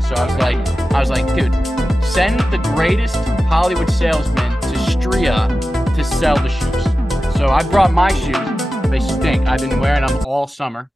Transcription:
Already playing: analog synth pad E3 E4 G4 A4
0.04 synth arpeggio sound E4 E5
0.16 analog synth bass E2, synth arpeggio sound B4 B5, open hi-hat, shaker
0.29 analog synth bass E1, synth arpeggio sound G4 G5, shaker
0.41 synth arpeggio sound E4 E5, kick, clap, shaker
0.53 synth arpeggio sound G4 G5, mid tom
0.66 analog synth bass E1, synth arpeggio sound E5 E6, open hi-hat, shaker
0.78 analog synth bass E1, synth arpeggio sound E4 E5, shaker
0.90 analog synth pad A3 C5 E5, analog synth lead C4, synth arpeggio sound A4 A5, kick, shaker
1.03 mid tom
1.15 analog synth bass A1, synth arpeggio sound E5 E6, open hi-hat, shaker
1.28 analog synth bass A1, synth arpeggio sound E5 E6, shaker
1.40 synth arpeggio sound A5 A6, kick, shaker
1.53 analog synth bass E1, synth arpeggio sound E5 E6
1.65 open hi-hat, shaker
1.77 analog synth bass E1, synth arpeggio sound B4 B5, mid tom, shaker
1.90 synth arpeggio sound E5 E6, kick, shaker
2.02 synth arpeggio sound B4 B5
2.15 analog synth bass A1, synth arpeggio sound C5 C6, open hi-hat, shaker
2.27 analog synth bass A1, shaker
2.39 synth arpeggio sound A5 A6, kick, clap, shaker
2.52 synth arpeggio sound C5 C6, mid tom
2.64 analog synth bass A1, synth arpeggio sound E4 E5, open hi-hat, shaker
2.76 analog synth bass A1, synth arpeggio sound E5 E6, shaker
2.89 synth arpeggio sound A4 A5, kick, shaker
3.13 analog synth bass A1, synth arpeggio sound E5 E6, open hi-hat, shaker
3.26 analog synth bass A1, synth arpeggio sound E5 E6, mid tom, shaker
3.38 synth arpeggio sound A5 A6, kick, shaker
3.51 analog synth bass A1, synth arpeggio sound E5 E6
3.63 open hi-hat, shaker
3.75 analog synth bass A1, synth arpeggio sound B4 B5, shaker
3.88 synth arpeggio sound E5 E6, kick, shaker
4.01 synth arpeggio sound B4 B5, mid tom
4.13 analog synth bass A1, synth arpeggio sound C5 C6, open hi-hat, shaker
4.25 analog synth bass A1, shaker
4.38 synth arpeggio sound A5 A6, kick, clap, shaker
4.50 synth arpeggio sound C5 C6
4.62 analog synth bass C2, synth arpeggio sound E4 E5, open hi-hat, shaker
4.75 analog synth bass C2, synth arpeggio sound E5 E6, mid tom, shaker
4.87 analog synth pad E3 E4 G4 B4, analog synth lead B3, synth arpeggio sound E4 E5, kick, shaker
5.12 analog synth bass E1, synth arpeggio sound B4 B5, open hi-hat, shaker
5.25 analog synth bass E1, synth arpeggio sound B4 B5, shaker
5.37 synth arpeggio sound E5 E6, kick, shaker
5.49 analog synth bass B1, synth arpeggio sound B4 B5, mid tom
5.62 open hi-hat, shaker
5.74 analog synth bass B1, synth arpeggio sound E4 E5, shaker
5.86 synth arpeggio sound B4 B5, kick, shaker
5.99 synth arpeggio sound E4 E5
6.11 analog synth bass E1, synth arpeggio sound G4 G5, open hi-hat, shaker
6.23 analog synth bass E1, mid tom, shaker
6.36 synth arpeggio sound E5 E6, kick, clap, shaker
6.49 synth arpeggio sound G4 G5
6.60 analog synth bass E1, synth arpeggio sound B3 B4, open hi-hat, shaker
6.73 analog synth bass E1, synth arpeggio sound B4 B5, shaker
6.85 synth arpeggio sound E4 E5, analog synth pad A4, kick, shaker
6.98 mid tom
7.10 analog synth bass E1, synth arpeggio sound B4 B5, open hi-hat, shaker
7.23 analog synth bass E1, synth arpeggio sound B4 B5, shaker
7.35 synth arpeggio sound E5 E6, kick, shaker
7.48 analog synth bass E1, synth arpeggio sound B4 B5
7.60 open hi-hat, shaker
7.72 analog synth bass E1, synth arpeggio sound E4 E5, mid tom, shaker
7.85 synth arpeggio sound B4 B5, kick, shaker
7.97 synth arpeggio sound E4 E5
8.10 analog synth bass E1, synth arpeggio sound G4 G5, open hi-hat, high tom, shaker
8.22 analog synth bass E1, high tom, shaker
8.34 synth arpeggio sound E5 E6, clap, mid tom, shaker
8.47 synth arpeggio sound G4 G5, mid tom
8.59 synth arpeggio sound B3 B4, open hi-hat, shaker
8.72 synth arpeggio sound B4 B5, mid tom, shaker
8.84 analog synth pad A3 C5 E5, analog synth lead C4, synth arpeggio sound A4 A5, kick, shaker
8.97 mid tom
9.09 analog synth bass A1, synth arpeggio sound E5 E6, open hi-hat, shaker
9.21 analog synth bass A1, synth arpeggio sound E5 E6, shaker
9.34 synth arpeggio sound A5 A6, kick, shaker
9.46 analog synth bass E1, synth arpeggio sound E5 E6
9.58 open hi-hat, shaker
9.70 analog synth bass E1, synth arpeggio sound B4 B5, mid tom, shaker
9.83 synth arpeggio sound E5 E6, kick, shaker
9.96 synth arpeggio sound E5 E6
10.08 analog synth bass A1, synth arpeggio sound C5 C6, open hi-hat, shaker
10.20 analog synth bass A1, shaker

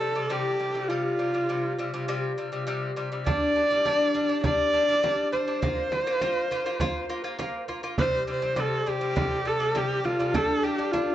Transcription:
Already playing: horsehead fiddle A4
0.00 lute C3 G3
0.15 lute C3 G3
0.30 lute C3 G3, horsehead fiddle G4
0.59 lute C3 G3
0.74 lute C3 G3
0.88 lute C3 G3, horsehead fiddle F4
1.19 lute C3 G3
1.34 lute C3 G3
1.49 lute C3 G3
1.79 lute C3 G3
1.94 lute C3 G3
2.08 lute C3 G3
2.38 lute C3 G3
2.52 lute C3 G3
2.67 lute C3 G3
2.96 lute C3 G3
3.12 lute C3 G3
3.25 lute G3 D4, horsehead fiddle D5, frame drum
3.55 lute G3 D4
3.70 lute G3 D4
3.85 lute G3 D4, frame drum
4.14 lute G3 D4, frame drum
4.29 lute G3 D4
4.43 lute G3 D4, horsehead fiddle D5, frame drum
4.73 lute G3 D4, frame drum
4.88 lute G3 D4
5.03 lute G3 D4, frame drum
5.32 lute G3 D4, horsehead fiddle C5, frame drum
5.47 lute G3 D4
5.62 lute A#3 F4, frame drum
5.92 lute A#3 F4, frame drum
6.07 lute A#3 F4
6.21 lute A#3 F4, frame drum
6.51 lute A#3 F4, frame drum
6.66 lute A#3 F4
6.80 lute A#3 F4, frame drum
7.09 lute A#3 F4, frame drum
7.24 lute A#3 F4
7.39 lute A#3 F4, frame drum
7.68 lute A#3 F4, frame drum
7.83 lute A#3 F4
7.98 lute C3 G3, horsehead fiddle C5, frame drum
8.27 lute C3 G3, horsehead fiddle C5
8.42 lute C3 G3, frame drum
8.56 lute C3 G3, frame drum
8.60 horsehead fiddle A4
8.86 lute C3 G3, horsehead fiddle G4, frame drum
9.01 lute C3 G3
9.16 lute C3 G3, frame drum
9.45 lute C3 G3, horsehead fiddle A4
9.60 lute C3 G3
9.75 lute C3 G3, horsehead fiddle G4, frame drum
10.04 lute C3 G3, horsehead fiddle F4, frame drum
10.19 lute C3 G3, frame drum
10.34 lute G3 D4, horsehead fiddle A4, frame drum
10.63 lute G3 D4, horsehead fiddle G4
10.78 lute G3 D4, frame drum
10.91 lute G3 D4, horsehead fiddle F4, frame drum

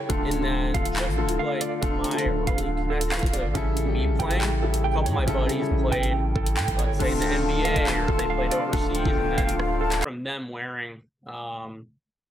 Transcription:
Already playing: grand piano C#3 G3 E4 A4
0.09 808-style bass D1, grand piano D3 A3 F4 A4, clean electric guitar D4, kick, closed hi-hat
0.31 closed hi-hat
0.41 grand piano D3 A3 F4 A4
0.74 808-style bass D1, grand piano D3 A3 F4 A4, clean electric guitar F5, kick, closed hi-hat
0.85 closed hi-hat
0.96 clap
1.07 808-style bass A1
1.17 grand piano D3 A3 F4 A4, clean electric guitar A4
1.23 808-style bass D1
1.29 closed hi-hat
1.39 clean electric guitar F5
1.61 clean electric guitar D5, closed hi-hat
1.81 808-style bass D1, grand piano D3 A3 F4 A4, clean electric guitar D4, kick, closed hi-hat
2.04 closed hi-hat
2.11 grand piano D3 A3 F4, closed hi-hat
2.15 grand piano A4, closed hi-hat
2.26 808-style bass D1
2.47 808-style bass D1, clean electric guitar F5, kick, closed hi-hat
2.58 closed hi-hat
2.90 clean electric guitar A4
3.01 closed hi-hat
3.12 clean electric guitar F5, clap, closed hi-hat
3.19 808-style bass D1, kick, closed hi-hat
3.26 closed hi-hat
3.33 clean electric guitar D5, closed hi-hat
3.44 808-style bass A1
3.54 808-style bass A1, grand piano C#3 G3 E4 A4, clean electric guitar C#4, kick, closed hi-hat
3.77 closed hi-hat
3.86 grand piano C#3 G3 E4 G4
3.98 808-style bass C#2
4.09 808-style bass A1
4.19 808-style bass A1, grand piano C#3 G3 E4 A4, clean electric guitar G5, kick, closed hi-hat
4.31 closed hi-hat
4.41 clap
4.62 grand piano C#3 G3 E4 G4, clean electric guitar A4
4.74 closed hi-hat
4.84 clean electric guitar G5
5.06 808-style bass A2, clean electric guitar C#5, closed hi-hat
5.17 808-style bass A1
5.27 808-style bass A1, grand piano C#3 G3 E4 A4, clean electric guitar C#4, kick, closed hi-hat
5.49 closed hi-hat
5.59 grand piano C#3 G3 E4 A4
5.71 808-style bass A1
5.92 808-style bass A1, clean electric guitar G5, kick, closed hi-hat
6.03 closed hi-hat
6.35 808-style bass A1, clean electric guitar A4, kick
6.46 closed hi-hat
6.57 808-style bass A2, clean electric guitar G5, clap, closed hi-hat
6.68 808-style bass A1, kick, closed hi-hat
6.79 clean electric guitar C#5, closed hi-hat
6.90 808-style bass G1
6.99 808-style bass D1, grand piano D3 A3 F4 A4, accordion D3 F3 A3 F4, clean electric guitar D4, kick, closed hi-hat, crash
7.22 flute G5, closed hi-hat
7.32 grand piano D3 A3 F4 A4
7.44 flute A5
7.64 grand piano D3 A3 F4 A4, clean electric guitar F5, closed hi-hat
7.76 808-style bass D1, kick, closed hi-hat
7.87 clap
8.08 808-style bass D1, grand piano D3 A3 F4 A4, clean electric guitar A4, kick
8.19 cross-stick, closed hi-hat
8.30 clean electric guitar F5
8.51 clean electric guitar D5, closed hi-hat
8.72 808-style bass D1, grand piano D3 A3 F4 A4, clean electric guitar D4, kick, closed hi-hat
8.95 flute G5, closed hi-hat
9.04 808-style bass D1, grand piano D3 A3 F4 A4, kick
9.16 808-style bass D1
9.38 808-style bass D1, clean electric guitar F5, kick, closed hi-hat
9.49 closed hi-hat
9.59 flute F5, cross-stick
9.81 clean electric guitar A4, flute A5
9.92 clap, closed hi-hat

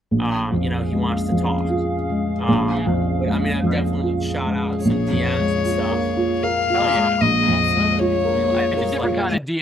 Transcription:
0.11 felt piano A#1, ambient pad C#4 G#4 F5
0.52 felt piano F2
0.91 felt piano G#3
1.32 felt piano F2
1.70 felt piano F4
2.09 felt piano G#3
2.48 felt piano A#1
2.87 felt piano F2
3.25 felt piano G#3
3.63 felt piano F2
4.03 felt piano F4
4.44 felt piano G#3
4.85 felt piano A#1, ambient pad A#3 G#4 F5, violin C#5
5.12 felt piano F2
5.38 felt piano G#3
5.65 felt piano F4
5.91 felt piano A#4
6.17 felt piano F4
6.43 felt piano A#4, violin F5
6.70 felt piano F4
6.95 felt piano G#3
7.21 felt piano A#1, violin D#5
7.48 felt piano F2
7.74 felt piano G#3
8.00 felt piano F4, violin C#5
8.25 felt piano A#4
8.51 felt piano F4
8.77 felt piano A#4
9.03 felt piano F4
9.30 felt piano G#3

